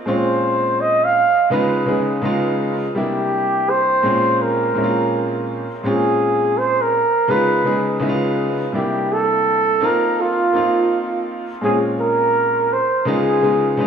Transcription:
0.05 1.18 A#2 medium
0.05 1.18 G#3 medium
0.05 1.19 C4 medium
0.05 1.19 C#4 medium
0.05 1.20 F4 medium
0.05 0.82 C5 medium
0.81 1.06 D#5 medium
1.04 1.51 F5 loud
1.50 1.82 C#3 medium
1.50 1.82 G#3 medium
1.50 1.83 B3 medium
1.50 1.83 D#4 medium
1.50 1.83 F4 medium
1.50 2.20 B4 medium
1.86 2.20 C#3 medium
1.86 2.21 G#3 medium
1.86 2.22 B3 medium
1.86 2.23 D#4 medium
1.86 2.24 G#4 medium
2.22 2.85 C#3 medium
2.22 2.85 G#3 medium
2.22 2.86 B3 medium
2.22 2.86 D#4 medium
2.22 2.87 F4 medium
2.94 4.04 C3 medium
2.94 4.04 G3 medium
2.94 4.04 A#3 medium
2.94 4.05 D4 medium
2.94 4.05 E4 medium
2.94 3.71 G4 medium
3.70 4.43 C5 loud
4.03 4.66 A#2 medium
4.03 4.66 G#3 medium
4.03 4.66 C4 medium
4.03 4.67 C#4 medium
4.03 4.67 F4 medium
4.42 5.50 A#4 medium
4.74 5.62 A#2 medium
4.74 5.63 G#3 medium
4.74 5.63 C4 medium
4.74 5.63 C#4 medium
4.74 4.86 E4 medium
4.84 5.67 F4 medium
5.83 6.96 A#2 medium
5.83 6.96 G#3 medium
5.83 6.97 C4 medium
5.83 6.97 C#4 medium
5.83 6.98 F4 medium
5.83 6.59 G#4 medium
6.58 6.83 C5 loud
6.82 7.32 A#4 loud
7.28 7.60 C#3 medium
7.28 7.60 G#3 medium
7.28 7.61 B3 medium
7.28 7.61 D#4 medium
7.28 7.61 F4 medium
7.28 8.02 B4 medium
7.64 7.98 C#3 medium
7.64 7.99 G#3 medium
7.64 8.00 B3 medium
7.64 8.00 D#4 medium
7.64 8.03 G#4 medium
7.99 8.63 C#3 medium
7.99 8.63 G#3 medium
7.99 8.64 B3 medium
7.99 8.64 D#4 medium
7.99 8.11 E4 medium
8.09 8.68 F4 medium
8.72 9.82 C3 medium
8.72 9.82 G3 medium
8.72 9.79 A#3 medium
8.72 9.83 D4 medium
8.72 9.83 E4 medium
8.72 9.14 G4 medium
9.13 9.87 A4 loud
9.80 10.44 A#3 medium
9.80 10.44 C4 medium
9.80 10.45 D#4 medium
9.80 10.45 F4 medium
9.85 10.23 A#4 loud
10.21 11.28 F4 medium
10.53 11.41 A#3 medium
10.53 11.41 C4 medium
10.53 11.42 D#4 medium
10.53 11.42 F4 medium
11.61 12.74 A#2 medium
11.61 12.75 G#3 medium
11.61 12.75 C4 medium
11.61 12.76 C#4 medium
11.61 12.76 F4 medium
11.61 11.80 G#4 medium
12.00 12.74 A#4 loud
12.73 13.08 C5 medium
13.05 13.38 C#3 medium
13.05 13.38 G#3 medium
13.05 13.39 B3 medium
13.05 13.39 D#4 medium
13.05 13.39 F4 medium
13.05 13.87 G#4 medium
13.41 13.76 C#3 medium
13.41 13.76 G#3 medium
13.41 13.77 B3 medium
13.41 13.78 D#4 medium
13.41 13.79 F4 medium
13.77 13.87 C#3 medium
13.77 13.87 G#3 medium
13.77 13.87 B3 medium
13.77 13.87 D#4 medium
13.77 13.87 F4 medium

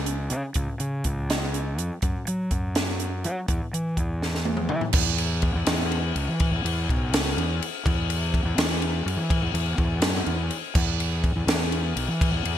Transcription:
0.00 0.32 C#2 medium
0.06 closed hi-hat medium
0.30 0.42 C#3 medium
0.30 closed hi-hat medium
0.54 0.67 C#2 medium
0.54 kick loud
0.54 closed hi-hat medium
0.80 1.02 C#3 medium
0.80 closed hi-hat medium
1.04 1.79 C#2 medium
1.04 kick medium
1.04 closed hi-hat medium
1.30 snare loud
1.30 closed hi-hat medium
1.54 closed hi-hat medium
1.78 1.89 F2 medium
1.78 closed hi-hat medium
2.02 2.13 F#2 medium
2.02 kick loud
2.02 closed hi-hat medium
2.27 2.49 F#3 medium
2.27 closed hi-hat medium
2.51 3.26 F#2 medium
2.51 kick medium
2.51 closed hi-hat medium
2.75 snare loud
2.75 closed hi-hat medium
3.00 closed hi-hat medium
3.24 3.35 F#3 medium
3.24 closed hi-hat medium
3.48 3.59 E2 medium
3.48 kick medium
3.48 closed hi-hat medium
3.73 3.95 E3 medium
3.73 closed hi-hat medium
3.97 4.71 E2 medium
3.97 kick medium
3.97 closed hi-hat medium
4.22 snare medium
4.35 snare soft
4.45 high tom medium
4.57 mid tom medium
4.69 4.80 E3 medium
4.69 mid tom medium
4.81 floor tom medium
4.93 5.51 E2 medium
4.93 kick loud
4.93 crash loud
5.18 ride medium
5.42 kick medium
5.42 ride medium
5.55 5.66 E2 medium
5.66 6.12 E2 loud
5.66 snare loud
5.66 ride loud
5.92 ride medium
6.15 6.26 C#2 loud
6.15 ride medium
6.28 6.50 E3 medium
6.40 kick loud
6.40 ride loud
6.52 6.63 E2 medium
6.64 6.86 E2 loud
6.64 ride medium
6.89 7.13 B1 medium
6.89 kick medium
6.89 ride medium
7.13 7.35 C#2 loud
7.13 snare loud
7.13 ride loud
7.37 7.59 E2 medium
7.37 ride medium
7.62 ride medium
7.86 8.42 E2 loud
7.86 kick loud
7.86 ride loud
8.10 ride medium
8.34 kick medium
8.34 ride medium
8.45 8.56 E2 medium
8.58 9.02 E2 loud
8.58 snare loud
8.58 ride loud
8.82 ride medium
9.06 9.16 F#2 medium
9.06 ride medium
9.17 9.40 E3 medium
9.30 kick loud
9.30 ride loud
9.42 9.53 E2 medium
9.54 9.76 E2 loud
9.54 ride medium
9.78 10.02 E2 medium
9.78 kick medium
9.78 ride medium
10.02 10.25 F#2 loud
10.02 snare loud
10.02 ride loud
10.26 10.49 E2 medium
10.26 ride medium
10.51 ride medium
10.75 11.32 E2 loud
10.75 kick loud
10.75 crash loud
11.00 ride medium
11.24 kick medium
11.24 ride medium
11.36 11.47 E2 medium
11.47 11.92 E2 loud
11.47 snare loud
11.47 ride loud
11.72 ride medium
11.96 12.07 B1 loud
11.96 ride medium
12.08 12.31 E3 medium
12.21 kick loud
12.21 ride loud
12.31 12.43 E2 medium
12.45 12.58 E2 medium
12.45 ride medium

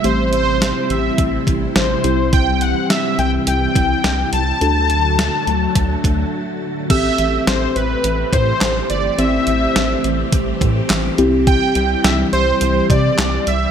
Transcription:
0.00 4.57 C3 medium
0.00 4.57 G3 medium
0.00 4.57 E4 medium
0.04 0.72 A1 loud
0.04 2.00 A3 medium
0.04 2.00 C4 medium
0.04 2.02 C4 medium
0.04 2.00 G4 medium
0.04 0.32 C5 medium
0.04 closed hi-hat medium
0.33 0.92 C5 loud
0.33 closed hi-hat medium
0.62 snare loud
0.62 closed hi-hat medium
0.90 1.10 A1 loud
0.90 1.43 E5 medium
0.90 closed hi-hat medium
1.18 1.38 A1 loud
1.18 kick medium
1.18 closed hi-hat medium
1.47 1.67 A1 loud
1.47 kick medium
1.47 closed hi-hat medium
1.76 1.96 A1 loud
1.76 2.35 C5 medium
1.76 snare loud
1.76 closed hi-hat medium
2.04 2.74 C2 loud
2.04 4.59 E3 medium
2.04 4.29 C4 medium
2.04 4.29 E4 medium
2.04 4.29 G4 medium
2.04 closed hi-hat medium
2.33 2.62 G5 loud
2.33 kick loud
2.33 closed hi-hat medium
2.61 2.88 F#5 medium
2.61 closed hi-hat medium
2.90 3.20 E5 medium
2.90 snare loud
2.90 closed hi-hat medium
3.19 3.39 C2 loud
3.19 3.31 G5 loud
3.19 closed hi-hat medium
3.47 3.67 C2 loud
3.47 4.29 G5 loud
3.47 closed hi-hat medium
3.75 3.96 C2 loud
3.75 kick medium
3.75 closed hi-hat medium
4.04 4.24 C2 loud
4.04 snare loud
4.04 closed hi-hat medium
4.33 4.53 C2 loud
4.33 6.29 A5 loud
4.33 closed hi-hat medium
4.61 5.29 D2 loud
4.61 6.88 D3 medium
4.61 6.88 F#3 medium
4.61 6.88 A3 medium
4.61 6.86 D4 medium
4.61 6.86 F#4 medium
4.61 6.88 F#4 medium
4.61 6.86 A4 medium
4.61 closed hi-hat medium
4.90 closed hi-hat medium
5.19 snare loud
5.19 closed hi-hat medium
5.47 5.67 D2 medium
5.47 closed hi-hat medium
5.75 5.96 D2 medium
5.75 kick medium
5.75 closed hi-hat medium
6.04 6.24 D2 loud
6.04 kick medium
6.04 closed hi-hat medium
6.90 7.10 A1 loud
6.90 13.71 E3 medium
6.90 11.15 A3 medium
6.90 9.15 C4 medium
6.90 13.71 C4 medium
6.90 13.71 G4 medium
6.90 9.15 G4 medium
6.90 9.15 A4 medium
6.90 7.43 E5 loud
6.90 kick loud
6.90 closed hi-hat medium
6.90 crash loud
7.18 7.39 A1 loud
7.18 closed hi-hat medium
7.47 7.67 A1 loud
7.47 7.76 C5 loud
7.47 snare loud
7.47 closed hi-hat medium
7.75 7.96 A1 loud
7.75 8.34 B4 loud
7.75 closed hi-hat medium
8.04 8.24 A1 loud
8.04 closed hi-hat medium
8.33 8.53 A2 loud
8.33 8.86 C5 loud
8.33 kick medium
8.33 closed hi-hat medium
8.61 8.81 A1 loud
8.61 snare loud
8.61 clap medium
8.61 closed hi-hat medium
8.90 9.10 G1 medium
8.90 9.19 D5 loud
8.90 closed hi-hat medium
9.18 9.39 A1 loud
9.18 11.14 C4 medium
9.18 11.14 G4 medium
9.18 11.14 C5 medium
9.18 10.29 E5 loud
9.18 closed hi-hat medium
9.47 9.67 A1 loud
9.47 closed hi-hat medium
9.76 9.96 A1 loud
9.76 snare loud
9.76 closed hi-hat medium
10.04 10.24 A1 loud
10.04 closed hi-hat medium
10.32 10.53 A1 loud
10.32 kick medium
10.32 closed hi-hat medium
10.61 10.81 A2 loud
10.61 kick medium
10.61 closed hi-hat medium
10.90 11.10 A1 loud
10.90 snare loud
10.90 clap medium
10.90 closed hi-hat medium
11.18 11.59 C2 loud
11.18 13.71 G3 medium
11.18 13.43 C4 medium
11.18 13.43 E4 medium
11.18 13.43 G4 medium
11.18 closed hi-hat medium
11.47 12.06 G5 loud
11.47 kick loud
11.47 closed hi-hat medium
11.75 11.96 C2 loud
11.75 closed hi-hat medium
12.04 12.24 C2 loud
12.04 12.17 E5 loud
12.04 snare loud
12.04 closed hi-hat medium
12.33 12.53 C2 loud
12.33 12.86 C5 loud
12.33 closed hi-hat medium
12.61 12.81 C2 loud
12.61 closed hi-hat loud
12.90 13.10 C3 loud
12.90 13.49 D5 loud
12.90 kick medium
12.90 closed hi-hat medium
13.19 13.39 C2 loud
13.19 snare loud
13.19 clap medium
13.19 closed hi-hat medium
13.47 13.67 C2 loud
13.47 13.71 E5 loud
13.47 closed hi-hat medium

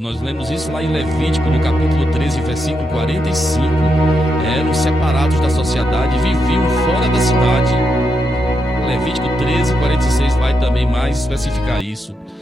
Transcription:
0.10 2.86 D#2 soft
0.10 2.87 D#2 medium
0.10 2.86 D#3 soft
0.10 2.87 D#3 soft
0.10 2.87 F#4 soft
0.10 2.86 A#4 soft
0.39 2.04 E5 soft
2.62 4.24 D#5 soft
2.89 5.63 D#2 soft
2.89 5.68 D#2 medium
2.89 5.63 D#3 soft
2.89 5.63 D#4 soft
2.89 5.63 F#4 soft
2.89 5.63 A#4 soft
5.64 8.42 B1 soft
5.64 8.46 B1 medium
5.64 8.42 B2 medium
5.64 8.42 D#4 medium
5.64 8.43 F#4 medium
5.64 8.42 B4 medium
5.64 9.23 B6 soft
5.64 9.23 C7 soft
7.34 9.00 C#5 soft
8.46 11.07 B1 soft
8.46 11.32 B1 medium
8.46 11.07 B2 soft
8.46 11.07 D#4 soft
8.46 11.07 F#4 soft
8.46 11.07 B4 soft
9.23 10.41 B6 soft
10.48 11.80 D#5 soft
11.30 11.80 G#1 medium
11.30 11.80 G#1 soft
11.30 11.80 G#2 soft
11.30 11.80 D#4 soft
11.30 11.80 G#4 soft
11.30 11.80 C5 soft
11.30 11.80 C6 soft
11.30 11.80 D#6 soft
11.30 11.80 G6 soft

